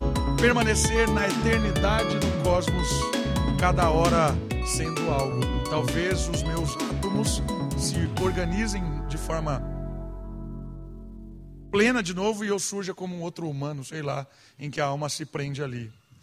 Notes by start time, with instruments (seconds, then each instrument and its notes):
Already playing: analog synth pad G#3 B3 C#4 E4
0.04 fm bass C#2
0.15 fm electric piano B3 C#4 E4 G#4 C#5, synth bell B5, kick, closed hi-hat, cowbell
0.27 fm bass C#3
0.38 fm bass C#2, fm electric piano B3 C#4 E4 G#4 B4, snare, closed hi-hat
0.50 mid tom
0.61 fm bass D2, analog synth pad D3 F#3 A3, fm electric piano A3 D4 E4 F#4 A4, clean electric guitar A4, closed hi-hat
0.84 clean electric guitar A4, kick, closed hi-hat
0.96 synth bell D6
1.07 fm bass D2, fm electric piano A3 D4 E4 F#4 A4, closed hi-hat
1.19 synth bell E6
1.30 fm electric piano A3 D4 E4 F#4 A4, snare, closed hi-hat
1.42 fm bass D2
1.53 fm electric piano A3 D4 E4 F#4 A4, clean electric guitar C#5, synth bell D6, kick, closed hi-hat, mid tom
1.65 fm bass D3
1.76 fm electric piano A3 D4 E4 F#4 A4, clean electric guitar D5, kick, closed hi-hat
1.87 fm bass D2
1.99 fm electric piano A3 D4 E4 F#4 A4, clean electric guitar C#5, synth bell D6, closed hi-hat, cowbell
2.10 fm bass D3
2.22 fm bass E2, fm electric piano A3 D4 E4 F#4 A4, snare, closed hi-hat
2.33 mid tom
2.45 fm bass E1, fm electric piano A3 D4 E4 F#4 A4, closed hi-hat
2.68 fm bass C#2, analog synth pad C#3 B3, fm electric piano A3 B3 C#4 E4 A4, clean electric guitar B4, kick, closed hi-hat
2.79 synth bell B5
2.90 fm bass C#2, fm electric piano A3 B3 C#4 E4 G#4, closed hi-hat
3.02 synth bell C#6
3.13 fm electric piano A3 B3 C#4 E4 A4, clean electric guitar C#5, snare, closed hi-hat
3.24 fm bass C#2, mid tom
3.36 fm electric piano A3 B3 C#4 E4 A4, synth bell B5, kick, closed hi-hat, mid tom, cowbell
3.48 fm bass C#3, mid tom
3.59 fm electric piano A3 B3 C#4 E4 A4, kick, closed hi-hat
3.71 fm bass C#2
3.82 fm electric piano A3 B3 C#4 E4 A4, synth bell B5, kick, closed hi-hat, cowbell
3.93 fm bass C#3
4.05 fm bass C#2, fm electric piano A3 B3 C#4 E4 A4, snare, closed hi-hat
4.17 mid tom
4.28 fm bass E2, fm electric piano A3 B3 C#4 E4 A4, closed hi-hat
4.51 fm bass B1, analog synth pad D3 F#3 B3 D4, fm electric piano B3 C#4 D4 F#4, clean electric guitar F#4, kick, closed hi-hat
4.62 synth bell C#6
4.74 fm bass B1, fm electric piano B3 C#4 D4 E4, closed hi-hat
4.85 synth bell D6
4.96 fm electric piano B3 C#4 D4 F#4, clean electric guitar A4, snare, closed hi-hat
5.08 fm bass B1
5.19 fm electric piano B3 C#4 D4 F#4, synth bell C#6, closed hi-hat
5.31 fm bass B2
5.42 fm electric piano B3 C#4 D4 F#4, clean electric guitar B4, kick, closed hi-hat
5.54 fm bass B1
5.65 fm electric piano B3 C#4 D4 F#4, synth bell C#6, closed hi-hat
5.77 fm bass B2
5.88 fm bass B1, fm electric piano B3 C#4 D4 G#4, clean electric guitar D5, snare, closed hi-hat
6.11 fm bass D2, fm electric piano B3 C#4 D4 F#4, kick, closed hi-hat
6.34 fm bass C#2, analog synth pad G#3 E4, fm electric piano B3 C#4 E4 G#4, clean electric guitar E5, kick, closed hi-hat
6.46 synth bell B5
6.57 fm bass C#2, fm electric piano B3 C#4 E4 G#4, closed hi-hat
6.68 synth bell C#6
6.80 fm electric piano B3 C#4 E4 G#4, snare, closed hi-hat
6.91 fm bass C#2
7.03 fm electric piano B3 C#4 E4 G#4, synth bell B5, closed hi-hat
7.14 fm bass C#3
7.26 fm electric piano B3 C#4 E4 B4, kick, closed hi-hat, high tom
7.37 fm bass C#2, high tom
7.48 fm electric piano B3 C#4 E4 B4, synth bell B5, closed hi-hat, mid tom
7.60 fm bass C#3
7.71 fm bass C#2, fm electric piano B3 C#4 E4 G#4, closed hi-hat, mid tom
7.83 mid tom
7.94 fm bass E2, fm electric piano B3 C#4 E4 G#4, closed hi-hat, floor tom
8.06 floor tom
8.15 fm bass F#1, analog synth pad C#3 F#3 A3 E4, fm electric piano A3 C#4 E4 F#4, clean electric guitar F#5, synth bell A5, snare, floor tom, open hi-hat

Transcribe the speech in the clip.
permanecer na eternidade no cosmos, cada hora sendo algo. Talvez os meus átomos se organizem de forma plena de novo e eu surja como um outro humano, sei lá, em que a alma se prende ali.